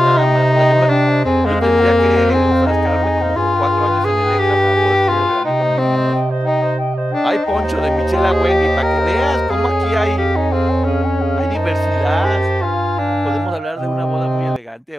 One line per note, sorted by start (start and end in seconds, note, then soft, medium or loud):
0.00 1.21 C3 medium
0.00 0.19 F4 loud
0.00 0.19 C5 medium
0.00 0.20 D#5 medium
0.17 0.91 D#4 loud
0.17 0.38 D#5 medium
0.17 0.38 G5 medium
0.36 0.52 C5 medium
0.36 0.54 D#5 soft
0.52 0.73 D#5 medium
0.52 0.74 G5 medium
0.72 0.91 C5 medium
0.72 0.93 D#5 medium
0.89 1.24 D4 medium
0.89 1.08 D#5 medium
0.89 1.10 G5 medium
1.06 1.25 C5 medium
1.06 1.26 D#5 medium
1.25 3.32 F2 medium
1.25 1.47 C4 medium
1.25 1.45 G#4 medium
1.25 1.46 G#5 medium
1.43 1.61 G#3 medium
1.43 1.63 C5 soft
1.43 1.64 F5 soft
1.61 2.33 A#3 loud
1.61 1.81 G#4 medium
1.61 1.82 G#5 medium
1.80 1.96 C5 medium
1.80 1.97 F5 medium
1.97 2.17 G#4 medium
1.97 2.18 G#5 medium
2.15 2.34 C5 medium
2.15 2.35 F5 medium
2.31 2.68 C4 medium
2.31 2.54 G#4 soft
2.31 2.53 G#5 medium
2.52 2.68 C5 soft
2.52 2.68 F5 medium
2.67 3.38 D#4 medium
2.67 2.89 G#4 medium
2.67 2.88 G#5 medium
2.86 3.05 C5 soft
2.86 3.05 F5 soft
3.03 3.22 G#4 medium
3.03 3.23 G#5 medium
3.20 3.35 C5 medium
3.20 3.38 F5 soft
3.36 5.27 G2 medium
3.36 4.06 F4 medium
3.36 3.56 G#4 soft
3.36 3.57 G#5 medium
3.54 3.72 B4 soft
3.54 3.74 G5 soft
3.71 3.90 G#4 medium
3.71 3.92 G#5 medium
3.89 4.05 B4 medium
3.89 4.05 G5 medium
4.05 4.40 G#4 medium
4.05 4.25 G#4 soft
4.05 4.25 G#5 medium
4.24 4.42 B4 medium
4.24 4.43 G5 soft
4.39 5.10 G4 loud
4.39 4.61 G#4 medium
4.39 4.60 G#5 medium
4.59 4.75 B4 soft
4.59 4.75 G5 soft
4.75 4.96 G#4 medium
4.75 4.95 G#5 medium
4.93 5.13 B4 medium
4.93 5.14 G5 soft
5.09 5.44 F4 medium
5.09 5.31 G#4 medium
5.09 5.31 G#5 soft
5.29 5.45 B4 soft
5.29 5.45 G5 soft
5.44 7.15 C3 medium
5.44 5.80 D#4 medium
5.44 5.64 D#5 soft
5.44 5.64 G5 medium
5.63 5.82 C5 soft
5.63 5.80 D#5 soft
5.78 6.21 C4 medium
5.78 5.98 D#5 medium
5.78 5.98 G5 soft
5.96 6.12 C5 soft
5.96 6.11 D#5 soft
6.12 6.32 D#5 medium
6.12 6.31 G5 medium
6.30 6.49 C5 soft
6.30 6.47 D#5 soft
6.44 6.75 D#4 medium
6.44 6.65 D#5 medium
6.44 6.63 G5 soft
6.62 6.79 C5 soft
6.62 6.78 D#5 soft
6.78 6.99 D#5 soft
6.78 6.96 G5 medium
6.95 7.16 C5 soft
6.95 7.14 D#5 soft
7.12 7.46 D4 medium
7.12 7.33 D#5 medium
7.12 7.31 G5 medium
7.30 7.46 C5 medium
7.30 7.45 D#5 medium
7.44 9.45 D#2 medium
7.44 8.15 D#4 medium
7.44 7.64 D#5 soft
7.44 7.65 G5 medium
7.63 7.82 C5 soft
7.63 7.81 D#5 soft
7.79 7.99 D#5 medium
7.79 7.98 G5 medium
7.97 8.14 C5 medium
7.97 8.12 D#5 medium
8.13 8.33 F4 medium
8.13 8.34 D#5 medium
8.13 8.31 G5 medium
8.29 8.50 G#4 medium
8.29 8.51 C5 medium
8.29 8.50 D#5 soft
8.48 8.84 G4 medium
8.48 8.67 D#5 medium
8.48 8.67 G5 medium
8.65 8.82 C5 soft
8.65 8.82 D#5 soft
8.82 9.52 A#4 medium
8.82 9.01 D#5 medium
8.82 9.01 G5 soft
8.99 9.18 C5 soft
8.99 9.17 D#5 soft
9.15 9.35 D#5 medium
9.15 9.34 G5 soft
9.33 9.50 C5 soft
9.33 9.49 D#5 soft
9.49 11.51 F2 medium
9.49 10.17 G#4 medium
9.49 9.70 G#4 soft
9.49 9.67 F5 medium
9.66 9.88 C#5 soft
9.66 9.85 G#5 medium
9.84 10.04 G#4 medium
9.84 10.03 F5 medium
10.01 10.18 C#5 soft
10.01 10.17 G#5 soft
10.18 10.38 G4 medium
10.18 10.36 G#4 soft
10.18 10.37 F5 soft
10.35 10.53 D#4 medium
10.35 10.54 C#5 soft
10.35 10.54 G#5 soft
10.52 10.86 C4 medium
10.52 10.70 G#4 medium
10.52 10.71 F5 soft
10.69 10.86 C#5 soft
10.69 10.86 G#5 soft
10.84 11.54 C#4 medium
10.84 11.04 G#4 medium
10.84 11.06 F5 soft
11.02 11.21 C#5 soft
11.02 11.23 G#5 soft
11.20 11.40 G#4 soft
11.20 11.42 F5 medium
11.39 11.56 C#5 soft
11.39 11.56 G#5 soft
11.55 12.65 F#2 medium
11.55 12.26 D#4 medium
11.55 12.64 C5 medium
11.55 12.65 A5 medium
12.24 12.63 G4 medium
12.62 13.59 G2 medium
12.62 13.00 F4 medium
12.62 13.78 F5 medium
12.62 13.60 G#5 medium
12.99 13.48 D4 medium
13.76 14.56 C3 medium
13.76 14.56 C4 medium
13.76 14.56 D#5 soft
13.76 14.56 G5 soft